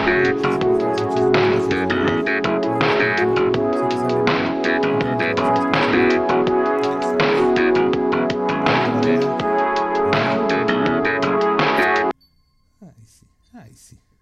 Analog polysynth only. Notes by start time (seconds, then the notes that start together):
Already playing: F#3 A3 C#4 E4 G#4
0.60 F#3 A3 C#4 E4 G#4
2.43 F#3 A3 C#4 E4 G#4
3.52 F#3 B3 C#4 E4 G#4
5.35 F#3 B3 C#4 E4 G#4
6.45 F#3 B3 C#4 E4 G#4
8.28 F#3 B3 C#4 E4 G#4
9.38 F#3 A3 C#4 E4 G#4
11.21 F#3 A3 C#4 E4 G#4